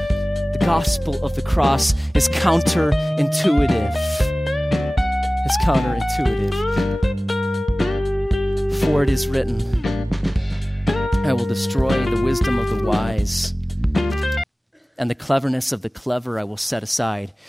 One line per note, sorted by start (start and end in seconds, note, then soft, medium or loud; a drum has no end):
0.00 1.02 D5 medium
0.10 0.78 G1 loud
0.10 kick loud
0.10 closed hi-hat medium
0.36 closed hi-hat medium
0.61 0.78 G3 medium
0.61 0.78 A#3 medium
0.61 0.79 D4 medium
0.61 0.79 G4 medium
0.61 snare loud
0.61 closed hi-hat medium
0.87 1.53 F1 medium
0.87 kick medium
0.87 closed hi-hat medium
1.02 1.61 C5 medium
1.02 closed hi-hat soft
1.13 closed hi-hat medium
1.27 closed hi-hat soft
1.38 closed hi-hat medium
1.53 2.08 D2 medium
1.53 kick medium
1.64 1.80 G3 medium
1.64 1.81 A#3 medium
1.64 1.81 D4 loud
1.64 1.82 G4 loud
1.64 snare loud
1.64 closed hi-hat medium
1.89 kick medium
1.89 open hi-hat medium
2.04 closed hi-hat soft
2.15 2.83 D#2 medium
2.15 2.42 C5 medium
2.15 kick medium
2.15 closed hi-hat medium
2.30 snare soft
2.41 2.89 D5 medium
2.41 closed hi-hat medium
2.66 2.83 D#3 medium
2.66 2.83 A#3 medium
2.66 2.84 D4 medium
2.66 2.84 G4 medium
2.66 snare loud
2.66 closed hi-hat medium
2.92 3.50 D#3 medium
2.92 3.44 D#5 medium
2.92 kick medium
2.92 closed hi-hat medium
3.06 closed hi-hat soft
3.17 closed hi-hat medium
3.32 closed hi-hat soft
3.43 3.95 F5 loud
3.43 closed hi-hat medium
3.58 4.13 D#2 medium
3.58 kick medium
3.69 3.86 D#3 medium
3.69 3.86 A#3 medium
3.69 3.86 D4 medium
3.69 3.87 G4 loud
3.69 snare loud
3.69 closed hi-hat medium
3.95 4.22 D#5 medium
3.95 closed hi-hat medium
4.20 4.88 D2 medium
4.20 4.47 C5 loud
4.20 kick loud
4.20 closed hi-hat medium
4.46 4.97 D5 medium
4.46 closed hi-hat medium
4.71 4.88 D3 medium
4.71 4.89 A3 medium
4.71 4.89 C4 medium
4.71 4.89 F#4 medium
4.71 snare loud
4.71 closed hi-hat medium
4.97 5.63 C2 medium
4.97 5.50 F#5 medium
4.97 kick medium
4.97 snare soft
4.97 closed hi-hat medium
5.12 closed hi-hat soft
5.23 closed hi-hat medium
5.37 closed hi-hat soft
5.49 5.92 A5 loud
5.49 closed hi-hat medium
5.63 6.18 A1 medium
5.63 kick medium
5.74 5.91 D3 medium
5.74 5.92 A3 medium
5.74 5.92 C4 loud
5.74 5.92 F#4 medium
5.74 snare loud
5.74 closed hi-hat medium
5.92 6.02 G5 loud
6.00 6.27 F#5 medium
6.00 closed hi-hat medium
6.14 closed hi-hat soft
6.26 6.94 G1 loud
6.26 6.52 G4 loud
6.26 kick loud
6.26 closed hi-hat medium
6.51 7.05 A#4 medium
6.51 closed hi-hat medium
6.76 6.93 G2 medium
6.76 6.94 G3 medium
6.76 6.94 A#3 medium
6.76 6.95 D4 medium
6.76 snare loud
6.76 closed hi-hat medium
7.03 7.61 G2 medium
7.03 7.11 C5 medium
7.03 kick medium
7.03 closed hi-hat medium
7.17 closed hi-hat soft
7.28 7.81 A#4 loud
7.28 closed hi-hat medium
7.43 closed hi-hat soft
7.54 closed hi-hat medium
7.68 8.24 G1 medium
7.68 kick medium
7.79 7.96 G2 medium
7.79 7.96 G3 medium
7.79 7.97 A#3 medium
7.79 7.97 D4 loud
7.79 8.32 G4 medium
7.79 snare medium
7.79 closed hi-hat medium
8.05 closed hi-hat soft
8.31 8.99 G1 medium
8.31 9.82 G4 medium
8.31 kick medium
8.31 closed hi-hat medium
8.57 closed hi-hat medium
8.72 snare soft
8.82 8.99 G2 medium
8.82 8.99 G3 medium
8.82 8.99 A#3 medium
8.82 9.00 D4 medium
8.82 snare loud
8.82 closed hi-hat medium
9.08 9.58 F1 medium
9.08 kick medium
9.08 snare soft
9.08 closed hi-hat medium
9.22 closed hi-hat soft
9.34 closed hi-hat medium
9.48 closed hi-hat soft
9.59 9.82 A#1 medium
9.59 closed hi-hat medium
9.73 kick medium
9.84 10.08 A1 medium
9.84 10.01 G2 medium
9.84 10.02 G3 medium
9.84 10.02 A#3 medium
9.84 10.02 D4 loud
9.84 snare medium
10.10 10.33 G1 medium
10.10 snare medium
10.26 snare medium
10.36 11.04 G1 medium
10.36 kick loud
10.36 crash medium
10.50 snare soft
10.50 closed hi-hat soft
10.62 closed hi-hat medium
10.87 11.04 G2 medium
10.87 11.04 G3 medium
10.87 11.05 A#3 medium
10.87 11.05 D4 medium
10.87 11.88 A#4 medium
10.87 snare loud
10.87 closed hi-hat medium
11.12 11.71 G2 medium
11.12 kick medium
11.12 snare soft
11.12 closed hi-hat medium
11.38 closed hi-hat medium
11.64 closed hi-hat medium
11.78 12.34 G1 medium
11.78 kick medium
11.89 12.06 G2 medium
11.89 12.07 G3 medium
11.89 12.07 A#3 medium
11.89 12.07 D4 medium
11.89 12.05 G4 medium
11.89 snare loud
11.89 closed hi-hat medium
12.04 12.41 F4 medium
12.04 closed hi-hat soft
12.16 closed hi-hat medium
12.41 13.09 G1 medium
12.41 12.93 G4 medium
12.41 kick loud
12.41 closed hi-hat medium
12.67 closed hi-hat medium
12.92 13.09 G2 medium
12.92 13.10 G3 medium
12.92 13.10 A#3 medium
12.92 13.10 D4 medium
12.92 snare loud
12.92 closed hi-hat medium
13.07 closed hi-hat soft
13.18 13.84 F1 medium
13.18 kick medium
13.18 closed hi-hat medium
13.44 closed hi-hat medium
13.70 closed hi-hat medium
13.84 14.39 D2 medium
13.84 kick medium
13.95 14.12 G2 medium
13.95 14.12 G3 medium
13.95 14.12 A#3 medium
13.95 14.13 D4 medium
13.95 14.11 F4 loud
13.95 snare loud
13.95 closed hi-hat medium
14.10 14.22 G4 medium
14.10 closed hi-hat soft
14.21 14.36 C5 medium
14.21 closed hi-hat medium
14.37 14.44 F5 medium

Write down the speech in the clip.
The gospel of the cross is counterintuitive. It's counterintuitive. For it is written, I will destroy the wisdom of the wise and the cleverness of the clever I will set aside.